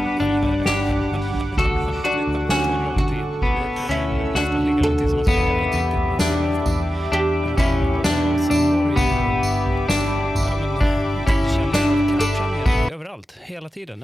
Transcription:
Already playing: G3 B3 D4 F#5 B5 D6
0.20 G1 D4
0.43 floor tom
0.66 G1 D4 G4, snare
0.89 floor tom
1.12 G1
1.34 floor tom
1.57 D2 F#4 A4 C#6, kick, floor tom
2.04 D4 F#4
2.27 D2
2.49 D2 C#4 F#4, snare
2.96 D3 F#4, kick
3.41 B3 E6, kick, floor tom
3.89 D2 C#4 E4
4.11 floor tom
4.35 D2 D4 F#4, snare
4.58 high tom
4.81 D2 A4, mid tom
5.04 floor tom
5.27 E2 B3 G4 E5 B5 D6, kick, floor tom, crash, tambourine
5.73 E2, tambourine
5.96 floor tom
6.19 E2 D4, snare, tambourine
6.66 E2, floor tom, tambourine
7.12 E2 D4 G4
7.57 E2 C#4 E4, kick, tambourine
7.81 floor tom
8.04 E2 D4, snare, tambourine
8.50 E2 D4, tambourine
8.96 G1 B3 E5 D6, floor tom, tambourine
9.43 G1, tambourine
9.66 floor tom
9.88 G1 D4, snare, tambourine
10.35 G1, floor tom, tambourine
10.81 G1 D4, kick
11.27 G1 C#4 E4, kick, tambourine
11.51 floor tom
11.73 G1 D4, snare, tambourine
12.19 G1 D4 A4, tambourine
12.65 A1 B3 A4 C#6, kick, floor tom, tambourine

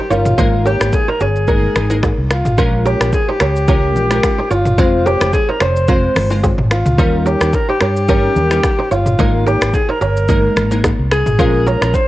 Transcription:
0.10 G1 G3 C#4 D#4 F4 A#4 C#5, low bongo, shaker
0.25 mid tom, high bongo, shaker
0.38 G#1 G#3 A#3 D#4 A#4 C5, kick, low conga, shaker
0.65 C#4 G4 A#4, high bongo, shaker
0.80 G#1, finger snap, cross-stick, low bongo, shaker
0.92 G#4, kick, high bongo, shaker
1.08 D#4 A#4 C5
1.20 G1 C#4 G#4 A#4, shaker
1.36 shaker
1.48 G#3 A#3 D#4 A#4, kick, low conga, shaker
1.75 G#1, finger snap, cross-stick, low conga, shaker
1.90 G#3 A#3 D#4 A#4, low bongo, shaker
2.03 D#4 G#4, finger snap, kick, cross-stick, high bongo, shaker
2.18 C2
2.31 F4, finger snap, cross-stick, low bongo, shaker
2.45 G#1, mid tom, high bongo, shaker
2.58 A#1 G#3 C#4 F4 A#4 C5, kick, low conga, shaker
2.86 C#4 G4 A#4, high bongo, shaker
3.01 A#1, finger snap, cross-stick, low bongo, shaker
3.13 G#4, kick, high bongo, shaker
3.29 D#4 G4 C5
3.40 C#2 C#4 G4 A#4, finger snap, cross-stick, shaker
3.56 shaker
3.68 G#3 C#4 F4 A#4, kick, low conga, shaker
3.96 A#1, low conga, shaker
4.11 G#3 C#4 F4 A#4, finger snap, cross-stick, low bongo, shaker
4.23 finger snap, kick, cross-stick, high bongo, shaker
4.38 D#4 C5
4.51 G1 F4 C#5, low bongo, shaker
4.66 mid tom, high bongo, shaker
4.78 F1 G#3 C4 F4 C5, kick, low conga, shaker
5.06 C#4 G4 A#4, high bongo, low bongo, shaker
5.21 F1, finger snap, cross-stick, low bongo, shaker
5.33 G#4, kick, high bongo, shaker
5.49 D#4 A#4 C5
5.60 F1 C#4 A#4 C5, finger snap, cross-stick, shaker
5.76 shaker
5.88 G#3 C4 F4 A#4 C5, kick, low conga, shaker
6.16 G1, finger snap, cross-stick, open hi-hat, low conga, shaker
6.30 G#3 C4 F4 C5, low bongo, shaker
6.43 C4 G#4, kick, high bongo, shaker
6.58 G#1, mid tom
6.71 F4, finger snap, cross-stick, low bongo, shaker
6.86 C#2, mid tom, high bongo, shaker
6.98 D#2 G3 C#4 D#4 A#4 C5, kick, low conga, shaker
7.26 C#4 G4 A#4, high bongo, shaker
7.41 D#2, finger snap, cross-stick, low bongo, shaker
7.53 A#4, kick, high bongo, shaker
7.69 D#4 G4 C5
7.80 G2 C#4 G4 A#4, finger snap, cross-stick, shaker
7.96 shaker
8.08 G3 C#4 D#4 A#4, kick, low conga, shaker
8.36 D#2, low conga, shaker
8.51 G3 C#4 D#4 A#4, finger snap, cross-stick, low bongo, shaker
8.64 finger snap, kick, cross-stick, high bongo, shaker
8.79 D#4 C5
8.91 G1 F4 C#5, low bongo, shaker
9.06 mid tom, high bongo, shaker
9.18 G#1 G#3 A#3 D#4 A#4 C5, kick, low conga, shaker
9.46 C#4 G4 A#4, high bongo, shaker
9.61 G#1, finger snap, cross-stick, low bongo, shaker
9.73 G#4, kick, high bongo, shaker
9.89 D#4 A#4 C5
10.01 G1 C#4 A#4, shaker
10.17 shaker
10.28 G#3 A#3 D#4 A#4, kick, low conga, shaker
10.56 G#1, finger snap, cross-stick, low conga, shaker
10.71 G#3 A#3 D#4 A#4, low bongo, shaker
10.84 D#4 G#4, finger snap, kick, cross-stick, high bongo, shaker
10.99 C2
11.11 G#4, finger snap, cross-stick, low bongo, shaker
11.26 G#1, mid tom, high bongo, shaker
11.39 A#1 G#3 C#4 F4 A#4 C5, kick, low conga, shaker
11.66 C#4 A#4, high bongo, shaker
11.81 A#1, finger snap, cross-stick, low bongo, shaker
11.94 C5, kick, high bongo, shaker

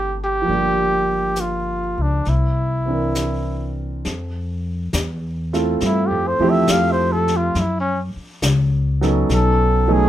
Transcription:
Already playing: G1 E3 A3 C4 D4 G4 A4
0.24 G4
0.42 F3 A#3
0.48 G1 D4, brush sweep
0.53 G4
1.36 snare, hi-hat pedal
1.40 F4
1.98 C#2
2.02 D4
2.25 C2 E4, brush sweep, snare
2.86 E3 C4 D4
2.90 A#4
3.15 snare, hi-hat pedal
4.05 F2, brush sweep, snare
4.93 E2, snare, hi-hat pedal
5.53 A3 C4 E4 F4 A4, snare
5.80 G2, brush sweep, snare
5.85 E4
6.07 F2 G4
6.27 C5
6.39 E2 F3 A3 C4 E4 G4
6.50 E5
6.67 F2 F5, snare, hi-hat pedal
6.92 C5
7.12 A4
7.28 snare
7.37 F4
7.55 F#2 E4, brush sweep, snare
7.80 C#4
8.16 muted upright bass stroke
8.42 C#2, snare, hi-hat pedal
9.01 F#3 B3 C#4 D#4 A4, snare
9.29 B1, brush sweep, snare
9.34 A4
9.88 F#3 A3 B3 C#4 D#4
9.92 G#4

